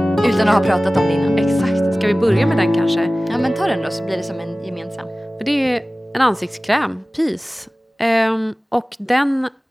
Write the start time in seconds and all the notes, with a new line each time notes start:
Already playing: F#2 E3 C#4 F#4
0.18 G#4
0.33 F#3
0.65 A4
0.95 C#3 A4
1.28 A3
1.59 F#3
1.92 E4
2.27 A2
2.32 E3
2.36 C#4
2.41 E4
2.48 A4
3.33 A4
3.39 C#5
3.46 E5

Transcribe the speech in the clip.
utan att ha pratat om det innan. Exakt. Ska vi börja med den kanske? Ja, men ta den då så blir det som en gemensam. För det är en ansiktskräm, Peace. Ehm, och den,